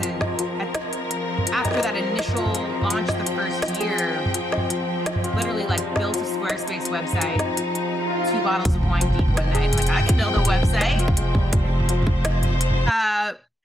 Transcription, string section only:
\new Staff \with { instrumentName = "String section" } { \time 4/4 \key f \minor \tempo 4 = 167 << { bes'1~ | bes'1 | g''1~ | g''1 |
ees'1~ | ees'1 | g''1~ | g''1 |
c''1 | } \\ { <f c'>1~ | <f c'>1~ | <f c'>1~ | <f c'>1~ |
<f c'>1~ | <f c'>1 | <f c'>1~ | <f c'>1~ |
<f c'>1 | } >> }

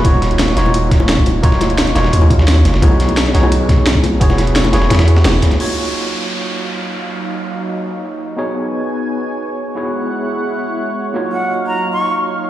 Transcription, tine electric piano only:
\new Staff \with { instrumentName = "Tine electric piano" } { \time 4/4 \key ees \minor \tempo 4 = 173 <bes ees' f' ges' des''>4. <bes ees' f' ges' des''>2~ <bes ees' f' ges' des''>8 | <bes ees' f' ges' des''>4. <bes ees' f' ges' des''>2~ <bes ees' f' ges' des''>8 | <b dis' fis' gis' cis''>4. <b dis' fis' gis' cis''>2~ <b dis' fis' gis' cis''>8 | <b e' fis' gis' cis''>4. <b e' fis' gis' cis''>2~ <b e' fis' gis' cis''>8 |
<bes ees' f' ges' des''>1~ | <bes ees' f' ges' des''>1 | <b dis' fis' gis' cis''>1 | <b e' fis' gis' cis''>1 |
<bes ees' f' ges' des''>1 | }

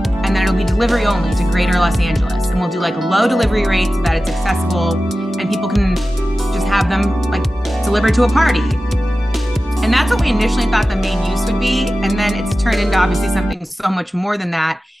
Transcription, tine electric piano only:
\new Staff \with { instrumentName = "Tine electric piano" } { \time 4/4 \key e \dorian \tempo 4 = 71 << { r2. r16 <cis'' fis''>16 <b' e''>16 <fis' cis''>16~ | <fis' cis''>16 r2. <d' g'>16 <fis' b'>16 <d' g'>16~ | <d' g'>16 r2. <a d'>16 <cis' fis'>16 <e' a'>16~ | <e' a'>16 r2. r8. | } \\ { <fis a cis' e' g' a'>4 <fis a cis' e' b'>4. r4. | <g b d' e' fis'>4 <g b d' e' fis'>4. r4. | <a b cis' d' fis'>4 <a b cis' d' f' fis'>4. r4. | <fis g b d' e' fis'>4 <g b d' e' fis' g'>4. r8 <g bes d' f' a'>4 | } >> }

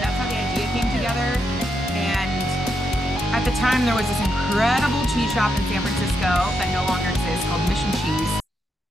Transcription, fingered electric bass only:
\new Staff \with { instrumentName = "Fingered electric bass" } { \clef bass \time 4/4 \key fis \major \tempo 4 = 114 fis,,8 fis,,8 fis,,8 bis,,8 cis,8 fis,8 cis,8 eis,8 | fis,,8 fis,,8 fis,,8 fis,,8 gis,,8 cis,8 gis,,8 eis,,8 | fis,,8 fis,,8 fis,,8 dis,8 cis,8 fis,8 cis,8 eis,8 | fis,,8 fis,,8 fis,,8 ais,,8 gis,,8 cis,8 gis,,8 gis,,8 | }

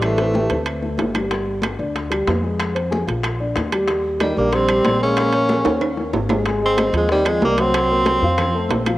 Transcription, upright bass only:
\new Staff \with { instrumentName = "Upright bass" } { \clef bass \time 4/4 \key ees \major \tempo 4 = 187 a,,4. d,4. g,,4~ | g,,4. d,4. f,4~ | f,4. bes,,4. ees,4~ | ees,4. bes,,4. bes,,4~ |
bes,,4. ees,4. aes,,4~ | \key aes \major aes,,4. ees,4. c,4~ | c,4. f,4. bes,,4 | }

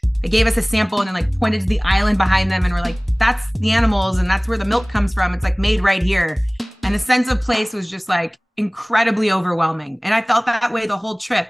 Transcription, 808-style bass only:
\new Staff \with { instrumentName = "808-style bass" } { \clef bass \time 4/4 \key b \dorian \tempo 4 = 128 fis,,8. fis,,8. fis,16 r8. fis,4 e,,8 | fis,,8 cis,16 fis,8. fis,,4 fis,,8. gis,,16 fis,8 | b,,8 b,16 b,,4.~ b,,16 b,,4 b,,8 | r1 |
r1 | r1 | }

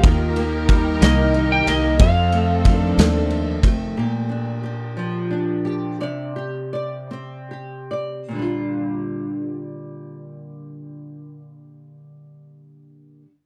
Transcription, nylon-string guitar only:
\new Staff \with { instrumentName = "Nylon-string guitar" } { \time 6/8 \key bes \major \tempo 4. = 56 ees8 bes8 g8 bes8 ees'8 bes8 | f,8 a8 ees8 a4 a8 | <bes, g'>8 d'8 g'8 f8 d'8 g'8 | <c d''>8 g'8 d''8 c'8 g'8 d''8 |
<bes, d g d' f'>2.~ | <bes, d g d' f'>2. | }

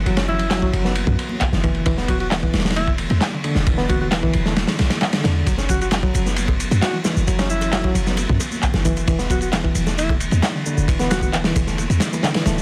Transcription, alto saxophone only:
\new Staff \with { instrumentName = "Alto saxophone" } { \time 4/4 \key e \mixolydian \tempo 4 = 133 r8 e'4 r2 r8 | r8 fis'16 fis'16 r4 e'16 r4. r16 | r8 fis'16 fis'16 r2. | r8 fis'16 fis'16 r2 fis'16 r8. |
r8 e'4 r2 r8 | r8 fis'16 fis'16 r4 e'16 r4. r16 | r8 fis'16 fis'16 r2. | }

